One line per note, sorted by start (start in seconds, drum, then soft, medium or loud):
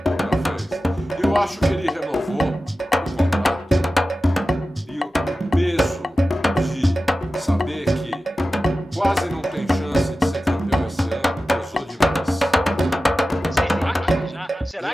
0.06 djembe slap medium
0.06 djembe tone medium
0.19 djembe slap medium
0.19 high conga soft
0.32 bombo rim medium
0.32 bombo low loud
0.32 cowbell soft
0.32 djembe bass medium
0.32 low conga medium
0.45 djembe slap medium
0.58 high conga soft
0.58 shekere medium
0.71 cowbell soft
0.71 djembe tone medium
0.71 high conga soft
0.85 djembe tone medium
0.97 bombo low medium
0.97 djembe bass medium
0.97 low conga medium
1.10 bombo rim soft
1.10 cowbell soft
1.10 djembe slap medium
1.23 djembe slap soft
1.23 djembe tone medium
1.23 high conga medium
1.36 bombo rim loud
1.36 djembe tone medium
1.49 djembe slap soft
1.49 high conga soft
1.61 bombo low loud
1.61 cowbell medium
1.61 djembe slap soft
1.61 djembe tone medium
1.61 djembe bass medium
1.61 low conga medium
1.61 shekere medium
1.76 high conga soft
1.88 bombo rim loud
1.88 shekere soft
2.01 bombo rim soft
2.01 cowbell soft
2.14 djembe slap medium
2.14 djembe tone medium
2.28 bombo rim soft
2.28 djembe slap soft
2.28 high conga medium
2.40 bombo rim medium
2.40 bombo low medium
2.40 cowbell soft
2.40 djembe slap soft
2.40 djembe bass medium
2.40 low conga medium
2.54 djembe slap soft
2.67 bombo rim soft
2.67 high conga soft
2.67 shekere medium
2.79 cowbell soft
2.79 djembe slap soft
2.79 djembe tone medium
2.92 bombo rim medium
2.92 djembe slap medium
2.92 djembe slap soft
3.06 bombo rim soft
3.06 bombo low medium
3.06 high conga soft
3.06 low conga medium
3.06 djembe bass medium
3.06 shekere soft
3.19 cowbell soft
3.19 djembe slap medium
3.19 djembe bass medium
3.32 djembe slap soft
3.32 djembe slap medium
3.32 high conga medium
3.45 bombo rim medium
3.45 djembe slap loud
3.45 djembe tone medium
3.71 bombo low medium
3.71 cowbell medium
3.71 djembe bass medium
3.71 low conga medium
3.71 shekere medium
3.84 djembe slap medium
3.84 djembe slap soft
3.97 bombo rim medium
3.97 djembe slap loud
4.10 cowbell soft
4.10 high conga soft
4.24 djembe slap medium
4.24 djembe tone medium
4.24 djembe bass medium
4.36 djembe slap medium
4.36 high conga medium
4.49 bombo rim medium
4.49 bombo low medium
4.49 cowbell soft
4.49 low conga medium
4.49 djembe bass medium
4.76 high conga soft
4.76 shekere medium
4.89 high conga soft
4.89 djembe tone medium
5.01 bombo rim medium
5.15 bombo low medium
5.15 djembe slap medium
5.15 low conga medium
5.15 djembe bass medium
5.27 bombo rim soft
5.27 cowbell soft
5.27 djembe slap medium
5.41 djembe slap soft
5.41 high conga medium
5.52 bombo rim medium
5.52 djembe tone medium
5.52 djembe bass medium
5.67 high conga soft
5.78 bombo low medium
5.78 cowbell medium
5.78 djembe slap loud
5.78 djembe bass medium
5.78 low conga medium
5.78 shekere medium
5.93 djembe slap soft
6.05 bombo rim medium
6.18 cowbell soft
6.18 high conga soft
6.18 djembe bass medium
6.31 djembe slap medium
6.31 djembe tone medium
6.44 djembe slap loud
6.44 high conga medium
6.56 bombo rim medium
6.56 bombo low medium
6.56 cowbell soft
6.56 djembe bass medium
6.56 low conga medium
6.83 high conga soft
6.83 djembe bass medium
6.83 shekere medium
6.95 cowbell soft
6.95 djembe tone medium
6.95 high conga soft
7.08 bombo rim medium
7.08 djembe slap loud
7.21 bombo low medium
7.21 djembe bass medium
7.21 low conga medium
7.34 bombo rim soft
7.34 cowbell soft
7.34 djembe slap medium
7.47 djembe slap soft
7.47 high conga medium
7.47 djembe bass medium
7.60 bombo rim medium
7.60 djembe tone medium
7.74 djembe slap soft
7.74 high conga soft
7.87 bombo low medium
7.87 cowbell medium
7.87 djembe bass medium
7.87 low conga medium
7.87 shekere medium
8.00 djembe slap soft
8.13 bombo rim medium
8.26 cowbell soft
8.26 high conga soft
8.38 djembe slap medium
8.38 djembe tone medium
8.40 djembe tone medium
8.53 djembe slap medium
8.53 high conga medium
8.64 bombo rim medium
8.64 bombo low medium
8.64 cowbell soft
8.64 djembe bass medium
8.64 low conga medium
8.91 high conga soft
8.91 shekere soft
9.04 cowbell soft
9.04 high conga soft
9.04 djembe tone medium
9.17 bombo rim medium
9.17 djembe slap medium
9.30 bombo low medium
9.30 djembe bass medium
9.30 low conga medium
9.44 bombo rim soft
9.44 cowbell soft
9.44 djembe slap medium
9.57 djembe slap soft
9.57 high conga medium
9.69 bombo rim medium
9.69 djembe tone loud
9.69 djembe tone medium
9.83 djembe slap soft
9.83 high conga soft
9.95 bombo rim soft
9.95 bombo low medium
9.95 cowbell medium
9.95 djembe tone medium
9.95 high conga soft
9.95 low conga medium
9.95 djembe bass medium
9.95 shekere medium
10.09 bombo rim soft
10.22 bombo rim medium
10.22 djembe tone loud
10.22 shekere soft
10.34 bombo rim soft
10.34 cowbell soft
10.34 djembe slap soft
10.34 high conga soft
10.34 shekere soft
10.47 djembe slap medium
10.47 djembe tone loud
10.47 djembe tone medium
10.59 bombo rim soft
10.59 high conga medium
10.72 bombo rim loud
10.72 bombo low loud
10.72 cowbell soft
10.72 djembe slap soft
10.72 djembe tone loud
10.72 djembe bass medium
10.72 low conga medium
10.98 djembe tone medium
10.98 shekere medium
11.11 bombo rim soft
11.11 cowbell medium
11.11 djembe slap soft
11.11 djembe tone medium
11.11 high conga soft
11.24 djembe slap medium
11.24 shekere soft
11.37 bombo low medium
11.37 djembe slap soft
11.37 high conga soft
11.37 djembe bass medium
11.37 low conga medium
11.49 cowbell medium
11.49 djembe slap medium
11.62 bombo rim soft
11.62 djembe slap soft
11.74 bombo rim loud
11.74 djembe slap soft
11.74 djembe tone medium
11.74 high conga soft
11.74 shekere soft
11.88 bombo rim soft
11.88 djembe slap soft
11.88 shekere soft
12.00 djembe slap medium
12.00 high conga soft
12.00 djembe bass medium
12.00 low conga medium
12.02 bombo rim loud
12.02 bombo low loud
12.02 cowbell medium
12.02 djembe slap loud
12.13 djembe slap soft
12.13 high conga soft
12.16 djembe slap medium
12.28 djembe tone medium
12.41 cowbell medium
12.41 djembe slap medium
12.54 bombo low medium
12.54 djembe slap loud
12.66 djembe slap medium
12.66 high conga medium
12.78 cowbell medium
12.78 djembe tone medium
12.78 djembe bass medium
12.78 low conga medium
12.92 djembe slap medium
13.05 bombo rim loud
13.05 bombo low loud
13.05 djembe slap loud
13.05 high conga soft
13.19 cowbell medium
13.19 djembe slap medium
13.30 djembe slap medium
13.30 djembe tone medium
13.42 djembe slap medium
13.42 djembe bass medium
13.42 low conga medium
13.57 bombo low loud
13.57 cowbell medium
13.57 djembe slap loud
13.57 high conga soft
13.70 bombo rim soft
13.70 djembe slap medium
13.70 high conga medium
13.81 bombo rim soft
13.81 djembe slap soft
13.81 djembe tone medium
13.95 djembe slap medium
13.95 djembe tone medium
14.08 bombo rim loud
14.08 bombo low loud
14.08 cowbell medium
14.08 djembe slap medium
14.08 high conga soft
14.08 djembe bass medium
14.08 low conga medium
14.21 djembe slap soft
14.21 high conga soft
14.49 cowbell medium
14.61 bombo low loud